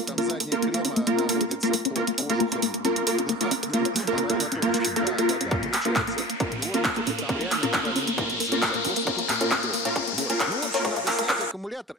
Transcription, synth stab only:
0.18 0.27 A#3 medium
0.18 0.27 F4 medium
0.18 0.27 A#4 loud
0.52 0.65 A#3 medium
0.52 0.65 F4 medium
0.52 0.65 A#4 loud
0.74 0.82 A#3 medium
0.74 0.82 F4 medium
0.74 0.82 A#4 medium
1.07 1.27 A#3 medium
1.07 1.27 F4 medium
1.07 1.27 A#4 loud
1.29 1.38 A#3 loud
1.29 1.38 F4 medium
1.29 1.38 A#4 loud
1.63 1.71 A#3 medium
1.63 1.71 F4 medium
1.63 1.71 A#4 medium
1.96 2.05 A#3 medium
1.96 2.05 F4 medium
1.96 2.05 A#4 loud
2.30 2.43 A#3 medium
2.30 2.43 F4 medium
2.30 2.43 A#4 loud
2.52 2.60 A#3 medium
2.52 2.60 F4 medium
2.52 2.60 A#4 medium
2.85 3.04 A#3 loud
2.85 3.04 F4 medium
2.85 3.04 A#4 loud
3.07 3.16 A#3 loud
3.07 3.16 F4 medium
3.07 3.16 A#4 loud
3.41 3.49 A#3 medium
3.41 3.49 F4 medium
3.41 3.49 A#4 loud
3.74 3.83 A#3 medium
3.74 3.83 F4 medium
3.74 3.83 A#4 loud
4.08 4.21 A#3 medium
4.08 4.21 F4 medium
4.08 4.21 A#4 loud
4.30 4.38 A#3 medium
4.30 4.38 F4 medium
4.30 4.38 A#4 medium
4.62 4.82 A#3 medium
4.62 4.82 F4 medium
4.62 4.82 A#4 loud
4.96 5.05 A#3 medium
4.96 5.05 F4 medium
4.96 5.05 A#4 medium
5.18 5.32 A#3 loud
5.18 5.32 F4 medium
5.18 5.32 A#4 loud
5.51 5.60 A#3 medium
5.51 5.61 F4 medium
5.51 5.60 A#4 medium
5.85 5.99 A#3 medium
5.85 5.99 F4 medium
5.85 5.99 A#4 medium
6.07 6.16 A#3 medium
6.07 6.16 F4 medium
6.07 6.16 A#4 medium
6.40 6.49 A#3 medium
6.40 6.49 F4 medium
6.40 6.49 A#4 medium
6.74 6.88 A#3 medium
6.74 6.88 F4 medium
6.74 6.88 A#4 loud
6.96 7.05 A#3 medium
6.96 7.05 F4 medium
6.96 7.05 A#4 medium
7.29 7.38 A#3 medium
7.29 7.38 F4 medium
7.29 7.38 A#4 loud
7.63 7.77 A#3 medium
7.63 7.77 F4 medium
7.63 7.77 A#4 loud
7.85 7.94 A#3 medium
7.85 7.94 F4 medium
7.85 7.94 A#4 medium
8.18 8.27 A#3 medium
8.18 8.27 F4 medium
8.18 8.27 A#4 loud
8.52 8.65 A#3 medium
8.52 8.65 F4 medium
8.52 8.65 A#4 loud
8.74 8.82 A#3 medium
8.74 8.82 F4 medium
8.74 8.82 A#4 medium
9.07 9.16 A#3 medium
9.07 9.16 F4 medium
9.07 9.16 A#4 loud
9.41 9.50 A#3 medium
9.41 9.50 F4 medium
9.41 9.50 A#4 loud
9.51 9.61 A#3 medium
9.51 9.61 F4 medium
9.51 9.61 A#4 loud
9.85 9.94 A#3 loud
9.85 9.94 F4 medium
9.85 9.94 A#4 loud
9.96 10.05 A#3 medium
9.96 10.05 F4 medium
9.96 10.05 A#4 loud
10.30 10.39 A#3 loud
10.30 10.39 F4 medium
10.30 10.39 A#4 loud
10.40 10.49 A#3 loud
10.40 10.49 F4 medium
10.40 10.49 A#4 loud
10.74 10.83 A#3 medium
10.74 10.83 F4 medium
10.74 10.83 A#4 loud
10.85 10.94 A#3 medium
10.85 10.94 F4 medium
10.85 10.94 A#4 loud
11.07 11.16 A#3 medium
11.07 11.16 F4 medium
11.07 11.16 A#4 loud
11.29 11.38 A#3 loud
11.29 11.38 F4 medium
11.29 11.38 A#4 loud

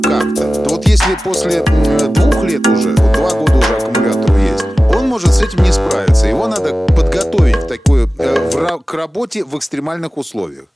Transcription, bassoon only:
0.04 0.19 D2 loud
0.36 0.80 D2 loud
1.34 1.63 D2 loud
1.67 2.11 A2 loud
2.17 2.45 A2 medium
2.65 2.80 B2 medium
2.97 3.41 A2 loud
3.47 3.89 A2 loud
3.95 4.24 A2 loud
4.28 4.72 G2 loud
4.78 5.06 A2 medium
5.25 5.41 G2 medium
5.58 6.02 G2 loud
6.08 6.50 A2 loud
6.56 6.85 F#2 medium
6.88 7.32 E2 loud
7.38 7.67 E2 medium
8.19 8.63 E2 loud

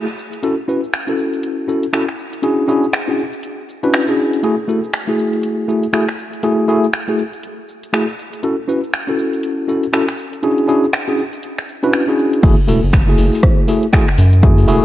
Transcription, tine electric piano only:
0.43 0.54 C#4 medium
0.43 0.54 E4 medium
0.43 0.55 F#4 medium
0.43 0.55 A4 medium
0.68 0.79 C#4 medium
0.68 0.79 E4 medium
0.68 0.80 F#4 medium
0.68 0.80 B4 medium
1.07 1.65 C#4 medium
1.07 1.66 E4 medium
1.07 1.66 F#4 medium
1.07 1.66 A4 medium
1.68 1.85 C#4 medium
1.68 1.85 E4 medium
1.68 1.85 F#4 medium
1.68 1.86 A4 medium
1.93 2.04 C#4 medium
1.93 2.04 E4 medium
1.93 2.05 F#4 medium
1.93 2.05 A4 medium
2.43 2.66 C#4 medium
2.43 2.66 D4 medium
2.43 2.66 E4 medium
2.43 2.66 F#4 medium
2.43 2.66 G#4 medium
2.68 2.85 C#4 medium
2.68 2.85 D4 medium
2.68 2.85 E4 medium
2.68 2.85 F#4 medium
2.68 2.86 G#4 medium
3.08 3.21 C#4 medium
3.08 3.21 D4 medium
3.08 3.21 E4 medium
3.08 3.21 F#4 medium
3.08 3.22 G#4 medium
3.83 4.04 C#4 medium
3.83 4.05 D4 medium
3.83 4.05 E4 medium
3.83 4.05 F#4 medium
3.83 4.05 B4 loud
4.08 4.41 C#4 medium
4.08 4.41 D4 medium
4.08 4.41 E4 medium
4.08 4.41 F#4 medium
4.08 4.41 G#4 medium
4.43 4.54 A3 medium
4.43 4.55 E4 medium
4.43 4.55 F#4 medium
4.43 4.55 G#4 medium
4.68 4.79 A3 medium
4.68 4.79 E4 medium
4.68 4.80 F#4 medium
4.68 4.80 A4 medium
5.07 5.65 A3 medium
5.07 5.66 E4 medium
5.07 5.66 F#4 medium
5.07 5.66 G#4 medium
5.68 5.85 A3 medium
5.68 5.85 E4 medium
5.68 5.85 F#4 medium
5.68 5.86 G#4 medium
5.93 6.04 A3 medium
5.93 6.04 E4 medium
5.93 6.05 F#4 medium
5.93 6.05 G#4 loud
6.43 6.66 A3 medium
6.43 6.66 E4 medium
6.43 6.66 F#4 medium
6.43 6.66 G#4 medium
6.68 6.85 A3 medium
6.68 6.85 E4 medium
6.68 6.85 F#4 medium
6.68 6.86 G#4 loud
7.08 7.21 A3 medium
7.08 7.21 E4 medium
7.08 7.21 F#4 medium
7.08 7.22 G#4 medium
7.93 8.04 A3 medium
7.93 8.04 E4 medium
7.93 8.05 F#4 medium
7.93 8.05 G#4 medium
8.43 8.54 C#4 medium
8.43 8.54 E4 medium
8.43 8.55 F#4 medium
8.43 8.55 A4 medium
8.68 8.79 C#4 medium
8.68 8.79 E4 medium
8.68 8.80 F#4 medium
8.68 8.80 B4 medium
9.07 9.65 C#4 medium
9.07 9.66 E4 medium
9.07 9.66 F#4 medium
9.07 9.66 A4 medium
9.68 9.85 C#4 medium
9.68 9.85 E4 medium
9.68 9.85 F#4 medium
9.68 9.86 A4 medium
9.93 10.04 C#4 medium
9.93 10.04 E4 medium
9.93 10.05 F#4 medium
9.93 10.05 A4 loud
10.43 10.66 C#4 medium
10.43 10.66 D4 medium
10.43 10.66 E4 medium
10.43 10.66 F#4 medium
10.43 10.66 G#4 medium
10.68 10.85 C#4 medium
10.68 10.85 D4 medium
10.68 10.85 E4 medium
10.68 10.85 F#4 medium
10.68 10.86 G#4 loud
11.08 11.21 C#4 medium
11.08 11.21 D4 medium
11.08 11.21 E4 medium
11.08 11.21 F#4 medium
11.08 11.22 G#4 medium
11.83 12.04 C#4 medium
11.83 12.05 D4 medium
11.83 12.05 E4 medium
11.83 12.05 F#4 medium
11.83 12.05 B4 loud
12.08 12.41 C#4 medium
12.08 12.41 D4 medium
12.08 12.41 E4 medium
12.08 12.41 F#4 medium
12.08 12.41 G#4 medium
12.43 12.54 A3 medium
12.43 12.54 E4 medium
12.43 12.55 F#4 medium
12.43 12.55 G#4 loud
12.68 12.79 A3 medium
12.68 12.79 E4 medium
12.68 12.80 F#4 medium
12.68 12.80 A4 medium
13.07 13.65 A3 medium
13.07 13.66 E4 medium
13.07 13.66 F#4 medium
13.07 13.66 G#4 medium
13.68 13.85 A3 medium
13.68 13.85 E4 medium
13.68 13.85 F#4 medium
13.68 13.86 G#4 medium
13.93 14.04 A3 medium
13.93 14.04 E4 medium
13.93 14.05 F#4 medium
13.93 14.05 G#4 loud
14.43 14.66 A3 medium
14.43 14.66 E4 medium
14.43 14.66 F#4 medium
14.43 14.66 G#4 loud
14.68 14.85 A3 medium
14.68 14.85 E4 medium
14.68 14.85 F#4 medium
14.68 14.85 G#4 loud

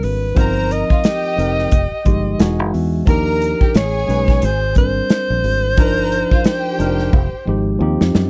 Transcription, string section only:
0.37 0.87 A#4 loud
0.37 0.87 A#5 loud
0.89 1.01 F4 medium
0.89 1.01 F5 medium
1.04 2.02 G4 medium
1.04 2.01 G5 loud
3.06 3.57 A#4 loud
3.06 3.57 A#5 loud
3.61 3.73 G4 medium
3.61 3.72 G5 medium
3.75 4.72 G#4 medium
3.75 4.73 G#5 loud
5.78 6.28 A#4 loud
5.78 6.28 A#5 loud
6.31 6.43 F4 medium
6.31 6.43 F5 medium
6.46 7.43 G4 medium
6.46 7.43 G5 loud

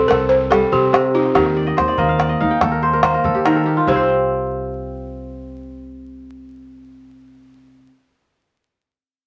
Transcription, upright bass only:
0.09 0.62 C2 medium
0.72 1.25 C3 medium
1.36 1.71 D#2 loud
1.78 1.96 D#2 medium
1.99 2.34 D#2 medium
2.41 2.59 D#2 medium
2.63 3.15 D#2 medium
3.25 3.78 D#3 medium
3.87 7.86 C2 medium

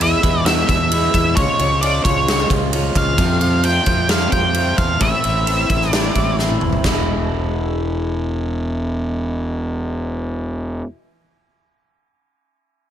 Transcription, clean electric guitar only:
0.00 0.23 E3 medium
0.00 0.23 G#3 medium
0.00 0.22 B3 medium
0.00 0.20 E4 medium
0.22 0.45 E3 medium
0.22 0.45 G#3 soft
0.22 0.46 B3 medium
0.22 0.46 E4 medium
0.45 0.90 E2 medium
0.45 0.91 B2 medium
0.45 0.70 E3 medium
0.45 0.69 G#3 medium
0.45 0.68 B3 medium
0.45 0.67 E4 medium
0.68 0.89 E3 medium
0.68 0.91 G#3 medium
0.68 0.91 B3 medium
0.68 0.93 E4 medium
0.90 1.35 E3 medium
0.90 1.35 G#3 medium
0.90 1.36 B3 medium
0.90 1.36 E4 medium
1.36 1.82 C#3 medium
1.36 1.81 F3 medium
1.36 1.61 G#3 medium
1.36 1.59 C#4 medium
1.36 1.58 F4 medium
1.59 1.82 G#3 medium
1.59 1.82 C#4 medium
1.59 1.84 F4 medium
1.82 2.27 F3 medium
1.82 2.06 G#3 medium
1.82 2.05 C#4 medium
1.82 2.04 F4 medium
2.04 2.27 G#3 soft
2.04 2.28 C#4 medium
2.04 2.28 F4 medium
2.26 2.72 C#3 medium
2.26 2.71 F3 medium
2.26 2.51 G#3 medium
2.26 2.50 C#4 medium
2.26 2.49 F4 medium
2.50 2.72 G#3 medium
2.50 2.73 C#4 soft
2.50 2.74 F4 medium
2.72 3.17 F3 medium
2.72 3.18 G#3 medium
2.72 3.18 C#4 medium
2.72 3.18 F4 medium
3.18 3.64 F2 medium
3.18 3.64 C3 medium
3.18 3.42 F3 medium
3.18 3.42 A3 medium
3.18 3.41 C4 medium
3.18 3.39 F4 medium
3.40 3.62 F3 medium
3.40 3.64 A3 medium
3.40 3.65 C4 medium
3.40 3.65 F4 medium
3.63 3.88 F3 medium
3.63 3.87 A3 medium
3.63 3.86 C4 medium
3.63 3.85 F4 medium
3.86 4.08 F3 soft
3.86 4.09 A3 soft
3.86 4.09 C4 soft
3.86 4.10 F4 soft
4.08 4.55 F2 medium
4.08 4.55 C3 medium
4.08 4.33 F3 medium
4.08 4.32 A3 medium
4.08 4.31 C4 medium
4.08 4.29 F4 medium
4.31 4.52 F3 soft
4.31 4.54 A3 soft
4.31 4.55 C4 medium
4.31 4.56 F4 medium
4.53 4.99 F3 medium
4.53 5.00 A3 medium
4.53 5.00 C4 medium
4.53 5.01 F4 medium
5.00 5.46 A2 medium
5.00 5.44 E3 medium
5.00 5.25 A3 medium
5.00 5.23 C4 medium
5.00 5.22 E4 medium
5.23 5.45 A3 medium
5.23 5.46 C4 medium
5.23 5.47 E4 medium
5.46 5.91 E3 medium
5.46 5.70 A3 medium
5.46 5.69 C4 medium
5.46 5.67 E4 medium
5.68 5.92 A3 soft
5.68 5.93 C4 soft
5.68 5.93 E4 medium
5.91 6.38 A2 medium
5.91 6.37 E3 medium
5.91 6.16 A3 medium
5.91 6.15 C4 medium
5.91 6.13 E4 medium
6.15 6.38 A3 soft
6.15 6.39 C4 medium
6.15 6.39 E4 medium
6.38 6.83 E3 medium
6.38 6.83 A3 medium
6.38 6.84 C4 medium
6.38 6.84 E4 medium
6.83 10.84 E2 medium
6.83 10.85 B2 medium
6.83 10.86 E3 medium
6.83 10.87 G#3 medium
6.83 10.87 B3 medium
6.83 10.88 E4 medium

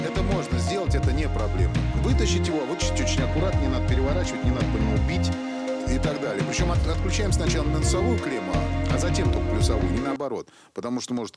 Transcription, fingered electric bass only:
0.16 0.30 F1 medium
0.52 0.66 F2 medium
0.87 1.01 C2 medium
1.03 1.55 F1 loud
1.58 1.89 A#1 loud
1.94 2.25 C2 loud
2.29 2.44 F2 medium
2.82 3.50 F1 loud
3.53 4.04 F1 medium
4.08 4.23 F1 medium
4.44 4.75 A#1 loud
4.79 5.11 C2 loud
5.15 5.30 F2 medium
5.87 6.01 F1 medium
6.58 6.73 A#1 medium
6.75 7.26 F1 loud
7.30 7.61 A#1 loud
7.65 7.97 C2 loud
8.01 8.15 F2 medium
8.53 9.22 F1 loud
9.25 9.76 F1 medium
9.80 9.94 F1 medium

